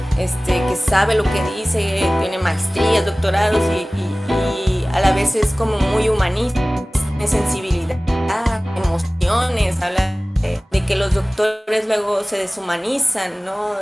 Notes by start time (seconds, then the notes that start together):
0.11 B1, kick, closed hi-hat
0.48 B1 B3 D4 F#4 B4, kick, closed hi-hat
0.70 closed hi-hat
0.87 D2, kick, cross-stick, closed hi-hat
1.25 D2 B3 D4 F#4 B4, kick, open hi-hat
1.45 cross-stick, closed hi-hat
1.65 E2
2.00 E2 B3 E4 G4 B4
2.41 F#2
2.77 E2 B3 E4 G4 B4
3.18 E2
3.36 G4 B4
3.52 E2 B3 E4 G4 B4
3.93 G2
4.28 A1 B3 E4 G4 B4
4.50 G4 B4
4.67 B1, kick, closed hi-hat
4.87 B2
5.04 B1 D3 F#3 B3 D4 F#4 B4, kick, closed hi-hat
5.25 B2, closed hi-hat
5.42 C#2, kick, cross-stick, closed hi-hat
5.63 B2
5.80 B1 D3 F#3 B3 D4 F#4 B4, kick, closed hi-hat
6.01 B2, closed hi-hat
6.19 B1, kick, closed hi-hat
6.38 B2
6.55 B1 D3 F#3 B3 D4 F#4 B4, kick, closed hi-hat
6.76 F#3 B3, closed hi-hat
6.95 D2, kick, cross-stick, closed hi-hat
7.15 B2
7.32 D2 D3 F#3 B3 D4 F#4 B4, kick, open hi-hat
7.52 B2, closed hi-hat
7.70 E2, kick, closed hi-hat
7.90 E2 B2
8.07 E2 B3 E4 G4 B4, kick, closed hi-hat
8.28 closed hi-hat
8.46 F#2, kick, cross-stick, closed hi-hat
8.84 E2, kick, closed hi-hat
9.05 closed hi-hat
9.22 E2, kick, closed hi-hat
9.42 cross-stick
9.59 E2, kick, closed hi-hat
9.80 closed hi-hat
9.98 G2, kick, cross-stick, closed hi-hat
10.36 A1, kick, open hi-hat
10.56 closed hi-hat
10.74 B1, kick, closed hi-hat
11.11 B1 D4 F#4 B4, kick, closed hi-hat
11.32 closed hi-hat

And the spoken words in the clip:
este, que sabe lo que dice, tiene maestrías, doctorados y, y a la vez es como muy humanista, tiene sensibilidad, emociones, habla de, que los doctores luego se deshumanizan, ¿no?